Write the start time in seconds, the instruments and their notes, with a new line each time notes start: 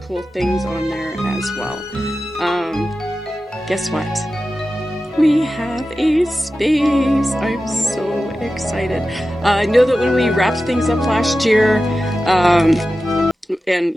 Already playing: cello section D2, double bass section D2
0.16 viola section B4, violin section B4
0.41 cello section C2, double bass section C2, viola section C5, violin section G#5, xylophone G#5
0.67 xylophone C6, violin section C6
0.92 violin section G#4
1.18 double bass section C2, cello section C2, viola section G#4, xylophone D#6, violin section D#6
1.43 xylophone F#6, violin section F#6
1.70 violin section G#4
1.95 cello section C#2, double bass section C#2, viola section G#4, xylophone E6, violin section E6
2.34 violin section D#6, xylophone D#6
2.47 violin section G#4 C#6, xylophone C#6
2.73 double bass section G#1, cello section G#2, xylophone G#5, violin section G#5
3.00 xylophone F#5, violin section F#5
3.26 violin section G#4 E5, xylophone E5
3.52 double bass section A1, cello section A2, violin section F#4 A5, viola section C#5, xylophone A5
4.06 xylophone G#5, violin section G#5
4.32 double bass section G#1, cello section G#2, violin section F#4 F#5, viola section D#5, xylophone F#5
4.59 xylophone D#5, violin section D#5
5.13 double bass section C#2, cello section C#3, violin section E4 C#5, xylophone C#5, viola section E5
5.97 violin section F#4
6.25 violin section E4
6.51 french horn section G#3, violin section D#4, flute G#5
6.78 cello section C#2, double bass section C#2, viola section C#4, french horn section C#4, violin section G#4 E5, flute C#6
6.91 viola section E4, violin section E4 C#5
7.04 bassoon E3, viola section C#4, violin section G#4 E5, clarinet C#5
7.18 viola section E4, violin section E4 C#5
7.31 bassoon E3, french horn section B3, viola section C#4, violin section G#4 E5, clarinet C#5, flute B5
7.45 violin section E4 C#5, viola section E4
7.57 double bass section C#2, cello section C#2, french horn section A3, viola section C#4, violin section G#4 E5, flute A5
7.71 viola section E4, violin section E4 C#5
7.83 bassoon E3, french horn section G#3, viola section C#4, violin section G#4 E5, clarinet C#5, flute G#5
7.97 violin section E4 C#5, viola section E4
8.10 bassoon E3, viola section C#4, violin section G#4 E5, clarinet C#5
8.24 violin section E4 C#5, viola section E4
8.36 double bass section E1, cello section E2, french horn section F#3, viola section C#4, violin section G#4 E5, flute F#5
8.50 violin section E4 C#5, viola section E4
8.63 bassoon G#3, viola section C#4, violin section G#4 E5, clarinet C#5
8.76 violin section E4 C#5, viola section E4
8.89 bassoon G#3, viola section C#4, violin section G#4 E5, clarinet C#5
9.02 violin section E4 C#5, viola section E4
9.15 double bass section E1, cello section E2, viola section C#4, violin section G#4 E5
9.28 violin section E4 C#5, viola section E4
9.41 bassoon G#3, viola section C#4, violin section G#4 E5, clarinet C#5
9.55 viola section E4, violin section E4 C#5
9.67 bassoon G#3, viola section C#4, french horn section C#4, violin section G#4 E5, clarinet C#5, flute C#6
9.80 viola section E4, violin section E4 C#5
9.94 double bass section E1, cello section E2, viola section B3, french horn section F#4, violin section G#4 G#5, flute F#6
10.07 viola section E4, violin section B4 E5
10.20 bassoon G#3, viola section B3, violin section G#4 G#5, clarinet B4
10.32 viola section E4, violin section B4 E5
10.45 bassoon G#3, viola section B3, french horn section E4, violin section G#4 G#5, clarinet B4, flute E6
10.58 viola section E4, violin section B4 E5
10.71 double bass section E1, cello section E2, viola section B3, french horn section D#4, violin section G#4 G#5, flute D#6
10.84 viola section E4, violin section B4 E5
10.96 bassoon G#3, viola section B3, french horn section C#4, violin section G#4 G#5, clarinet B4, flute C#6
11.09 viola section E4, violin section B4 E5
11.22 bassoon G#3, viola section B3, violin section G#4 G#5, clarinet B4
11.36 viola section E4, violin section B4 E5
11.49 double bass section G#1, cello section G#2, french horn section B3, viola section G#4, violin section B4 G#5, flute B5
11.61 viola section E4, violin section G#4 E5
11.74 bassoon E3, viola section G#4, clarinet B4, violin section B4 G#5
11.86 viola section E4, violin section G#4 E5
12.00 bassoon E3, viola section G#4, clarinet B4, violin section B4 G#5
12.12 viola section E4, violin section G#4 E5
12.26 double bass section G#1, cello section G#2, viola section G#4, violin section B4 G#5
12.39 viola section E4, violin section G#4 E5
12.51 bassoon E3, viola section G#4, clarinet B4, violin section B4 G#5
12.64 viola section E4, violin section G#4 E5
12.77 bassoon E3, viola section G#4, clarinet B4, violin section B4 G#5
12.90 viola section E4, violin section G#4 E5
13.02 double bass section G1, cello section G2, french horn section E4, viola section G4, violin section B4 G5, flute E6
13.16 viola section E4, violin section G4 E5